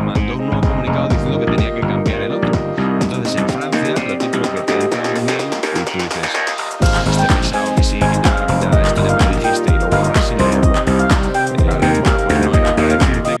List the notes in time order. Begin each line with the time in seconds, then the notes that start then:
Already playing: G#3 C4 D#4, riser
0.15 G#2 C4 D#4 G#4 D#5, kick, snare
0.39 C4 D#4 G#4 D#5
0.52 G#1
0.62 G1 C4 D#4 G#4 D#5, kick, snare
0.86 F1 C4 D#4 G#4 D#5
1.10 G1 G3 A#3 F4 G4 A#4 D#5, kick, snare
1.34 A#3 F4 G4 D#5
1.47 A#1
1.58 A#3 F4 G4 D#5, kick, snare
1.82 G1 A#3 F4 G4 D#5
2.06 G2 A#3 F4 G4 D#5, kick, snare
2.29 A#3 F4 G4 D5
2.42 A#1
2.53 G1 A#3 F4 G4 D#5, kick, snare
2.77 C2 C3 C4 D#4 G4 D#5
3.01 kick, snare, shaker
3.14 closed hi-hat, shaker
3.25 C4 D#4 G4 D#5, snare, shaker
3.37 C2, closed hi-hat, shaker
3.48 C4 D#4 G4 F5, kick, snare, shaker
3.61 closed hi-hat, shaker
3.72 D#2 C4 D#4 G4 D#5, snare, shaker
3.85 closed hi-hat, shaker
3.96 C3 C4 D#4 G4 D5, kick, snare, shaker
4.09 closed hi-hat, shaker
4.20 C4 D#4 G4 D#5, snare, shaker
4.33 C2, closed hi-hat, shaker
4.44 C4 D#4 G4 D#5, kick, snare, shaker
4.57 closed hi-hat, shaker
4.67 D2 C4 D#4 G4 D#5, snare, shaker
4.81 closed hi-hat, shaker
4.91 D#2 D#3 A#3 F4 G4 D#5, kick, snare, shaker
5.04 snare, closed hi-hat, shaker
5.15 A#3 F4 G4 D#5, snare, open hi-hat, shaker
5.28 F2, snare, closed hi-hat, shaker
5.39 A#3 F4 G4 D#5, kick, snare, shaker
5.52 snare, closed hi-hat, shaker
5.63 D#2 A#3 F4 G4 A#4, snare, open hi-hat, shaker
5.75 snare, closed hi-hat, shaker
5.86 D#3 A#3 F4 G4 D#5, kick, snare, shaker
5.99 snare, closed hi-hat, shaker
6.10 A#3 F4 G4 D#5, snare, open hi-hat, shaker
6.23 D#2, snare, closed hi-hat, shaker
6.34 D#2 A#3 F4 G4 D#5, snare, shaker
6.47 snare, closed hi-hat, shaker
6.58 G1 A#3 F4 G4 D#5, open hi-hat, shaker
6.71 closed hi-hat, shaker
6.82 G#1 G#3 C4 D#4 G#4 C5 F5, kick, crash, downlifter, shaker
6.94 clap, closed hi-hat, shaker
7.06 G#1 D#4 G#4 C5, open hi-hat, shaker
7.18 G5, closed hi-hat, shaker
7.29 A#1 D#4 G#4 C5, kick, snare, clap, shaker
7.42 closed hi-hat, shaker
7.53 D#4 G#4 C5 G#5, open hi-hat, shaker
7.66 closed hi-hat, shaker
7.77 D#4 G#4 C5, kick, shaker
7.90 closed hi-hat, shaker
8.01 G#1 D#4 G#4 C5 G#5, open hi-hat, shaker
8.14 closed hi-hat, shaker
8.25 D#4 G#4 C5 F5, kick, snare, clap, shaker
8.37 closed hi-hat, shaker
8.48 F1 D#4 G#4 C5, open hi-hat, shaker
8.61 closed hi-hat, shaker
8.72 G1 G3 A#3 D#4 F4 G4 A#4 D#5, kick, shaker
8.85 clap, closed hi-hat, shaker
8.96 G1 A#3 D#4 F4 G4 D#5, open hi-hat, shaker
9.09 F5, closed hi-hat, shaker
9.20 A#1 A#3 D#4 F4 G4, kick, snare, clap, shaker
9.33 closed hi-hat, shaker
9.44 A#3 D#4 F4 G4 D#5 G5, open hi-hat, shaker
9.56 closed hi-hat, shaker
9.67 D#4 F4 G4 D#5 F5, kick, shaker
9.80 closed hi-hat, shaker
9.91 G1 A#3 D#4 F4 G4 D#5 F5, open hi-hat, shaker
10.04 closed hi-hat, shaker
10.15 A#3 D#4 F4 G4 D#5, kick, snare, clap, shaker
10.28 closed hi-hat, shaker
10.39 C2 C3 C4 D#4 G4 C5, open hi-hat, shaker
10.52 closed hi-hat, shaker
10.63 D#5, kick, shaker
10.76 clap, closed hi-hat, shaker
10.87 C2 D#4 G4 C5, open hi-hat, shaker
10.99 F5, closed hi-hat, shaker
11.10 C2 D#4 G4 D5, kick, snare, clap, shaker
11.23 closed hi-hat, shaker
11.34 D#4 G4 C5 G5, open hi-hat, shaker
11.47 closed hi-hat, shaker
11.58 D#4 G4 C5, kick, shaker
11.71 closed hi-hat, shaker
11.82 D#2 D#4 G4 A#4 G5, open hi-hat, shaker
11.95 closed hi-hat, shaker
12.06 D#4 G4 A#4 F5, kick, snare, clap, shaker
12.19 closed hi-hat, shaker
12.29 D2 D#4 G4 C5, open hi-hat, shaker
12.43 closed hi-hat, shaker
12.53 D#2 D#3 A#3 D#4 F4 G4 D#5, kick, shaker
12.66 clap, closed hi-hat, shaker
12.77 D#2 A#3 D#4 F4 G4 D#5, open hi-hat, shaker
12.90 F5, closed hi-hat, shaker
13.01 F2 D#4 D#5, kick, snare, clap, shaker
13.14 closed hi-hat, shaker
13.25 A#3 D#4 F4 G4 D#5 F5, open hi-hat, shaker